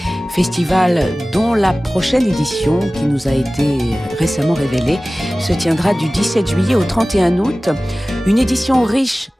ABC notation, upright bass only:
X:1
M:4/4
L:1/8
Q:"Swing" 1/4=187
K:Gm
V:1 name="Upright bass" clef=bass
G,, z B,,2 A,,2 G,,2 | E,,2 B,,,2 _D,, z C,, z | B,,,2 A,,,2 B,,,2 C,,2 | D,,2 E,,2 C,,2 E,,2 |
G,,2 F,,2 B,,2 A,,2 | G,,,4 D,,4 | G,,,4 D,,4 |]